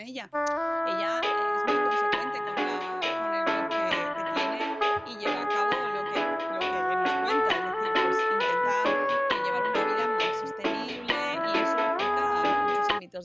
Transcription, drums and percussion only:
1.23 closed hi-hat
1.68 closed hi-hat
1.91 closed hi-hat
2.12 kick, cross-stick, closed hi-hat
2.57 closed hi-hat
2.81 closed hi-hat
3.02 closed hi-hat
3.47 closed hi-hat
3.71 closed hi-hat
3.91 kick, cross-stick, closed hi-hat
4.37 closed hi-hat
4.60 closed hi-hat
4.82 closed hi-hat
5.27 closed hi-hat
5.50 closed hi-hat
5.71 kick, cross-stick, closed hi-hat
6.16 closed hi-hat
6.40 closed hi-hat
6.61 closed hi-hat
7.06 closed hi-hat
7.30 closed hi-hat
7.50 kick, cross-stick, closed hi-hat
7.96 cross-stick, closed hi-hat
8.19 closed hi-hat
8.40 closed hi-hat
8.86 closed hi-hat
9.09 closed hi-hat
9.30 kick, cross-stick, closed hi-hat
9.75 closed hi-hat
9.98 closed hi-hat
10.20 closed hi-hat
10.65 closed hi-hat
10.88 closed hi-hat
11.08 kick, cross-stick, closed hi-hat
11.54 closed hi-hat
11.78 closed hi-hat
11.99 closed hi-hat
12.45 closed hi-hat
12.68 closed hi-hat
12.89 kick, cross-stick, closed hi-hat

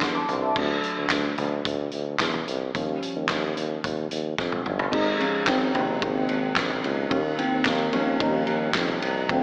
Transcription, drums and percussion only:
0.01 kick, snare, clap, closed hi-hat
0.29 closed hi-hat, floor tom
0.56 kick, crash
0.83 closed hi-hat
1.10 kick, snare, clap, closed hi-hat
1.38 closed hi-hat, floor tom
1.65 kick, closed hi-hat
1.91 closed hi-hat
2.19 kick, snare, clap, closed hi-hat
2.34 floor tom
2.48 closed hi-hat
2.75 kick, closed hi-hat
3.02 closed hi-hat
3.29 kick, snare, clap, closed hi-hat
3.57 closed hi-hat
3.84 kick, closed hi-hat
4.11 closed hi-hat
4.38 kick, snare
4.52 high tom
4.66 mid tom
4.79 floor tom
4.93 kick, crash
5.21 ride
5.47 kick, snare, clap, ride
5.75 floor tom, ride
6.02 kick, ride
6.29 ride
6.56 kick, snare, clap, ride
6.70 floor tom
6.84 ride
7.11 kick, ride
7.39 ride
7.65 kick, snare, clap, ride
7.93 ride
8.20 kick, ride
8.47 ride
8.74 kick, snare, clap, ride
8.88 floor tom
9.02 ride
9.29 kick, ride

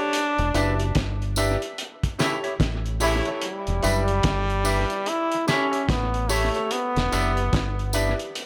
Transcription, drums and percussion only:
0.13 closed hi-hat
0.38 closed hi-hat
0.55 closed hi-hat, tambourine
0.80 closed hi-hat
0.95 kick, snare, closed hi-hat
1.22 closed hi-hat
1.36 closed hi-hat, tambourine
1.62 closed hi-hat
1.78 closed hi-hat
2.03 kick, closed hi-hat
2.19 snare, closed hi-hat, tambourine
2.44 closed hi-hat
2.60 kick, snare, closed hi-hat
2.86 closed hi-hat
3.00 open hi-hat, tambourine
3.25 closed hi-hat
3.42 closed hi-hat
3.67 closed hi-hat
3.83 closed hi-hat, tambourine
4.08 closed hi-hat
4.23 kick, snare, closed hi-hat
4.50 closed hi-hat
4.65 open hi-hat, tambourine
4.90 closed hi-hat
5.06 closed hi-hat
5.32 closed hi-hat
5.48 snare, closed hi-hat, tambourine
5.73 closed hi-hat
5.89 kick, snare, closed hi-hat
6.14 closed hi-hat
6.29 open hi-hat, tambourine
6.55 closed hi-hat
6.71 closed hi-hat
6.96 snare, closed hi-hat
7.12 closed hi-hat, tambourine
7.37 closed hi-hat
7.53 kick, snare, closed hi-hat
7.79 closed hi-hat
7.93 closed hi-hat, tambourine
8.19 closed hi-hat
8.35 closed hi-hat

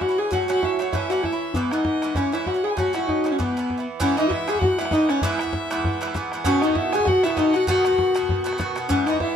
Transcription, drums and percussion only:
0.01 bodhran
0.32 bodhran
0.50 bodhran
0.63 bodhran
0.80 bodhran
0.93 bodhran
1.10 bodhran
1.24 bodhran
1.54 bodhran
1.71 bodhran
1.85 bodhran
2.02 bodhran
2.15 bodhran
2.33 bodhran
2.46 bodhran
2.77 bodhran
2.94 bodhran
3.09 bodhran
3.26 bodhran
3.40 bodhran
3.57 bodhran
3.70 bodhran
4.00 bodhran
4.17 bodhran
4.30 bodhran
4.48 bodhran
4.55 bodhran
4.62 bodhran
4.78 bodhran
4.85 bodhran
4.91 bodhran
5.09 bodhran
5.22 bodhran
5.39 bodhran
5.47 bodhran
5.53 bodhran
5.71 bodhran
5.78 bodhran
5.84 bodhran
6.01 bodhran
6.08 bodhran
6.15 bodhran
6.32 bodhran
6.45 bodhran
6.62 bodhran
6.69 bodhran
6.75 bodhran
6.92 bodhran
6.99 bodhran
7.07 bodhran
7.24 bodhran
7.30 bodhran
7.37 bodhran
7.54 bodhran
7.67 bodhran
7.85 bodhran
7.92 bodhran
7.98 bodhran
8.15 bodhran
8.22 bodhran
8.29 bodhran
8.47 bodhran
8.53 bodhran
8.59 bodhran
8.76 bodhran
8.90 bodhran
9.07 bodhran
9.14 bodhran
9.20 bodhran

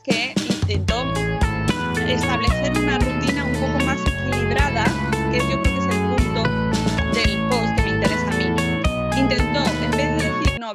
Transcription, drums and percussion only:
0.10 snare
0.36 snare
0.50 snare
0.62 mid tom
0.74 mid tom
0.88 kick, closed hi-hat
1.15 closed hi-hat
1.41 kick, closed hi-hat
1.68 snare, closed hi-hat
1.95 closed hi-hat
2.21 closed hi-hat
2.47 kick, closed hi-hat
2.75 closed hi-hat
3.01 kick, closed hi-hat
3.27 snare, closed hi-hat
3.54 closed hi-hat
3.80 closed hi-hat
4.06 kick, closed hi-hat
4.33 closed hi-hat
4.58 kick, closed hi-hat
4.85 snare, closed hi-hat
5.13 closed hi-hat
5.39 closed hi-hat
5.64 kick, closed hi-hat
5.91 closed hi-hat
6.18 kick, closed hi-hat
6.45 high tom
6.73 snare
6.86 snare
6.98 floor tom
7.12 snare
7.25 kick, closed hi-hat
7.52 closed hi-hat
7.78 kick, closed hi-hat
8.05 snare, closed hi-hat
8.32 closed hi-hat
8.58 closed hi-hat
8.85 kick, closed hi-hat
9.12 closed hi-hat
9.38 kick, closed hi-hat
9.65 snare, closed hi-hat
9.92 closed hi-hat
10.19 closed hi-hat
10.45 kick, closed hi-hat

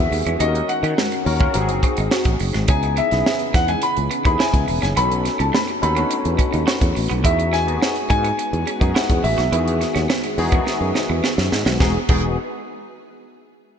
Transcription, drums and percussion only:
0.12 open hi-hat
0.26 closed hi-hat
0.40 closed hi-hat
0.55 closed hi-hat
0.69 closed hi-hat
0.84 closed hi-hat
0.98 snare
1.12 closed hi-hat
1.26 open hi-hat
1.40 kick, closed hi-hat
1.54 closed hi-hat
1.69 closed hi-hat
1.83 kick, closed hi-hat
1.97 closed hi-hat
2.11 snare
2.25 kick, closed hi-hat
2.40 open hi-hat
2.54 snare, closed hi-hat
2.68 kick, closed hi-hat
2.83 closed hi-hat
2.97 closed hi-hat
3.11 snare, closed hi-hat
3.26 snare
3.39 closed hi-hat
3.54 kick, snare, closed hi-hat
3.68 closed hi-hat
3.82 closed hi-hat
3.97 closed hi-hat
4.11 closed hi-hat
4.25 kick, closed hi-hat
4.40 snare
4.54 kick, closed hi-hat
4.68 open hi-hat
4.83 snare, closed hi-hat
4.97 closed hi-hat
5.11 closed hi-hat
5.26 snare, closed hi-hat
5.40 closed hi-hat
5.54 snare
5.68 closed hi-hat
5.83 closed hi-hat
5.97 closed hi-hat
6.11 closed hi-hat
6.25 closed hi-hat
6.39 kick, closed hi-hat
6.53 closed hi-hat
6.68 snare
6.81 kick, closed hi-hat
6.96 open hi-hat
7.11 closed hi-hat
7.25 kick, closed hi-hat
7.40 closed hi-hat
7.54 snare, closed hi-hat
7.68 closed hi-hat
7.82 snare
7.96 closed hi-hat
8.10 kick, closed hi-hat
8.25 closed hi-hat
8.39 closed hi-hat
8.53 closed hi-hat
8.67 closed hi-hat
8.81 kick, closed hi-hat
8.96 snare
9.10 kick, closed hi-hat
9.24 open hi-hat
9.39 snare, closed hi-hat
9.53 closed hi-hat
9.68 closed hi-hat
9.81 snare, closed hi-hat
9.96 snare, closed hi-hat
10.10 snare
10.23 closed hi-hat
10.38 open hi-hat
10.52 kick, closed hi-hat
10.67 snare
10.95 snare
11.24 snare
11.38 snare
11.52 snare
11.66 snare
11.80 kick, snare
12.09 kick, crash

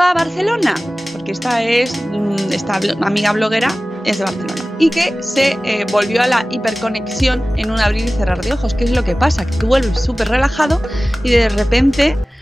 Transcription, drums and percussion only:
0.19 closed hi-hat
0.63 closed hi-hat
0.76 closed hi-hat
0.98 closed hi-hat
1.06 closed hi-hat
1.42 closed hi-hat
1.50 closed hi-hat
1.86 closed hi-hat
1.94 closed hi-hat
2.38 closed hi-hat
2.51 closed hi-hat
2.73 closed hi-hat
2.82 closed hi-hat
3.17 closed hi-hat
3.25 closed hi-hat
3.61 closed hi-hat
3.69 closed hi-hat
4.13 closed hi-hat
4.27 closed hi-hat
4.49 closed hi-hat
4.57 closed hi-hat
4.92 closed hi-hat
5.01 closed hi-hat
5.36 closed hi-hat
5.44 closed hi-hat
5.88 closed hi-hat
6.02 closed hi-hat
6.24 closed hi-hat
6.32 closed hi-hat
6.68 closed hi-hat
6.76 closed hi-hat
7.11 closed hi-hat
7.20 kick, closed hi-hat
7.33 low woodblock
7.55 kick
7.63 finger snap, closed hi-hat
7.77 closed hi-hat
7.85 kick
7.99 closed hi-hat
8.07 closed hi-hat
8.29 kick, low woodblock
8.43 closed hi-hat
8.51 finger snap, closed hi-hat
8.86 closed hi-hat
8.95 kick, closed hi-hat
9.08 low woodblock
9.30 kick
9.38 finger snap, closed hi-hat
9.52 closed hi-hat
9.60 finger snap, kick
9.74 closed hi-hat
9.83 closed hi-hat
9.96 low woodblock
10.04 kick
10.18 closed hi-hat
10.26 finger snap, closed hi-hat
10.40 kick
10.62 closed hi-hat
10.70 kick, closed hi-hat
10.84 low woodblock
11.05 kick
11.14 finger snap, closed hi-hat
11.27 closed hi-hat
11.36 kick
11.49 closed hi-hat
11.58 closed hi-hat
11.79 kick, low woodblock
11.93 closed hi-hat
12.01 finger snap, closed hi-hat

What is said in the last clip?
a Barcelona, porque esta es mm, esta amiga bloguera es de Barcelona y que se eh, volvió a la hiperconexión en un abrir y cerrar de ojos. ¿Qué es lo que pasa? Que tú vuelves súper relajado y de repente